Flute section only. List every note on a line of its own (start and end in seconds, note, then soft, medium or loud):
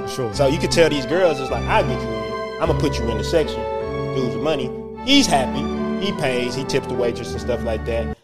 0.00 0.32 C5 medium
0.33 0.90 C5 medium
0.91 1.11 E5 medium
1.11 1.48 G5 medium
1.48 1.87 F#5 medium
1.86 2.63 E5 medium
2.64 3.19 D5 medium
3.43 3.80 C#5 medium
3.80 4.38 E5 medium
4.97 5.52 D5 medium
5.56 5.76 F#5 medium
5.76 6.12 E5 medium
6.14 6.52 E5 medium
6.52 6.94 C5 medium
6.93 7.35 B4 soft
7.34 8.13 A4 soft